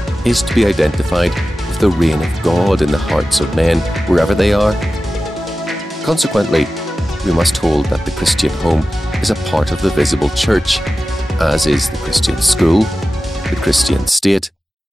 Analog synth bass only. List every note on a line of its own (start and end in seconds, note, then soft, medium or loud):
0.18 0.25 A1 medium
0.29 0.36 A1 loud
0.40 0.46 A1 medium
0.61 0.68 C#2 medium
0.72 0.79 C#2 loud
0.83 0.90 C#2 loud
1.05 1.11 A1 medium
1.15 1.22 A1 loud
1.26 1.33 A1 medium
1.48 1.54 A1 medium
1.59 1.65 A1 loud
1.69 1.76 A1 medium
1.91 1.98 C#2 medium
2.02 2.08 C#2 loud
2.13 2.19 C#2 medium
2.34 2.41 A2 medium
2.45 2.52 A2 medium
2.56 2.62 A2 loud
2.77 2.84 B1 medium
2.88 2.95 B1 loud
2.99 3.05 B1 medium
3.20 3.27 C#2 medium
3.31 3.38 C#2 loud
3.42 3.49 C#2 medium
3.64 3.70 A1 medium
3.74 3.81 A1 loud
3.85 3.92 A1 loud
4.07 4.13 C#2 medium
4.18 4.24 C#2 medium
4.28 4.35 C#2 loud
4.50 4.57 A1 medium
4.61 4.67 A1 loud
4.72 4.78 A1 medium
4.93 5.00 A1 medium
5.04 5.10 A1 loud
5.15 5.21 A1 medium
7.09 7.16 F#1 medium
7.20 7.26 F#1 loud
7.31 7.37 F#1 loud
7.52 7.59 B1 medium
7.63 7.69 B1 medium
7.74 7.80 B1 medium
7.95 8.02 F#1 medium
8.06 8.13 F#1 loud
8.17 8.23 F#1 medium
8.38 8.45 F#1 medium
8.49 8.56 F#1 loud
8.60 8.67 F#1 medium
8.82 8.88 A1 medium
8.92 8.99 A1 loud
9.03 9.10 A1 medium
9.25 9.31 F#2 medium
9.36 9.42 F#2 loud
9.46 9.53 F#2 loud
9.68 9.75 G1 medium
9.79 9.85 G1 loud
9.90 9.96 G1 medium
10.11 10.18 B1 medium
10.22 10.28 B1 loud
10.33 10.39 B1 medium
10.54 10.61 F#1 medium
10.65 10.72 F#1 loud
10.76 10.82 F#1 medium
10.97 11.04 B1 medium
11.08 11.15 B1 loud
11.19 11.26 B1 loud
11.41 11.47 F#1 medium
11.51 11.58 F#1 loud
11.62 11.69 F#1 loud
11.84 11.90 F#1 medium
11.95 12.01 F#1 loud
12.05 12.12 F#1 medium
12.27 12.34 A1 medium
12.38 12.44 A1 loud
12.49 12.55 A1 medium
12.70 12.77 F#2 medium
12.81 12.87 F#2 medium
12.92 12.98 F#2 medium
13.13 13.20 G1 medium
13.24 13.31 G1 loud
13.35 13.41 G1 loud
13.56 13.63 B1 medium
13.67 13.74 B1 loud
13.78 13.85 B1 medium
14.00 14.06 A1 medium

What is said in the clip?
is to be identified with the reign of God in the hearts of men wherever they are. Consequently, we must hold that the Christian home is a part of the visible church, as is the Christian school, the Christian state,